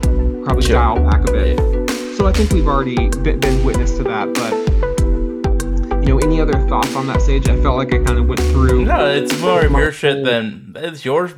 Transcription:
<<
  \new Staff \with { instrumentName = "Synth pluck" } { \time 4/4 \key e \minor \tempo 4 = 97 r8. fis'16 r8 fis'16 r16 b'16 r16 a'16 r8. b'16 r16 | r8. g'16 r8 g'16 r16 b'16 r16 g'16 r8 a'16 r16 b'16 | r8. g'16 r8 g'16 r16 b'16 r16 g'16 r8. b'16 r16 | r8. fis'16 r8 fis'16 r16 b'16 r16 fis'16 r8 a'16 r16 b'16 | }
  \new Staff \with { instrumentName = "Marimba" } { \time 4/4 \key e \minor <b d' fis' b'>16 r8 <b d' fis' b'>16 r8 <b d' fis' b'>16 r16 <b d' fis' b'>8. <b d' fis' b'>16 r4 | <b e' g' b'>16 r8 <b e' g' b'>16 r8 <b e' g' b'>16 r16 <b e' g' b'>8. <b e' g' b'>16 r4 | <b e' g' b'>16 r8 <b e' g' b'>16 r8 <b e' g' b'>16 r16 <b e' g' b'>8. <b e' g' b'>16 r4 | <b d' fis' b'>16 r8 <b d' fis' b'>16 r8 <b d' fis' b'>16 r16 <b d' fis' b'>8. <b d' fis' b'>16 r4 | }
  \new Staff \with { instrumentName = "Sub bass" } { \clef bass \time 4/4 \key e \minor b,,8 r16 c,8. d,8 b,,8 r4 d,8 | e,,8 r16 fis,,8. g,,8 e,,8 r4 fis,,8 | e,,8 r16 fis,,8. g,,8 e,,8 r4 g,,8 | b,,8 r16 c,8. d,8 b,,8 r4 a,,8 | }
  \new DrumStaff \with { instrumentName = "Drums" } \drummode { \time 4/4 <hh bd>8. bd16 <hh ss>8. bd16 hh8 bd8 <hh ss sn>8 bd16 sn16 | <hh bd>8. bd16 <hh ss>8 sn8 <hh bd>4 <hh sn>8 bd8 | <hh bd>8. bd16 <hh ss>8. bd16 hh8 bd8 <hh sn>8 bd8 | <hh bd>8. bd16 <hh ss>8 sn8 <hh bd>4 <hh sn>8 bd8 | }
>>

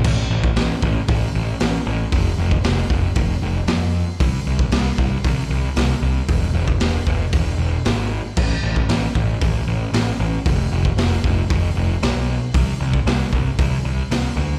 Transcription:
<<
  \new Staff \with { instrumentName = "Picked electric bass" } { \clef bass \time 4/4 \key e \mixolydian \tempo 4 = 115 a,,8 a,,8 a,,8 a,,8 a,,8 a,,8 a,,8 a,,8 | f,,8 f,,8 f,,8 f,,8 f,,8 f,,8 f,4 | c,8 c,8 c,8 c,8 c,8 c,8 c,8 c,8 | e,,8 e,,8 e,,8 e,,8 e,,8 e,,8 gis,,4 |
a,,8 a,,8 a,,8 a,,8 a,,8 a,,8 a,,8 a,,8 | f,,8 f,,8 f,,8 f,,8 f,,8 f,,8 b,,4 | c,8 c,8 c,8 c,8 c,8 c,8 c,8 d,8 | }
  \new DrumStaff \with { instrumentName = "Drums" } \drummode { \time 4/4 <cymc bd>8. bd16 <hho sn>8 bd8 <hho bd>4 <hho sn>4 | <hho bd>8. bd16 <hho sn>8 bd8 <hho bd>4 <hho sn>4 | <hho bd>8. bd16 <hho sn>8 bd8 <hho bd>4 <hho sn>4 | <hho bd>8. bd16 <hho sn>8 bd8 <hho bd>4 <hho sn>4 |
<cymc bd>8. bd16 <hho sn>8 bd8 <hho bd>4 <hho sn>4 | <hho bd>8. bd16 <hho sn>8 bd8 <hho bd>4 <hho sn>4 | <hho bd>8. bd16 <hho sn>8 bd8 <hho bd>4 <hho sn>4 | }
>>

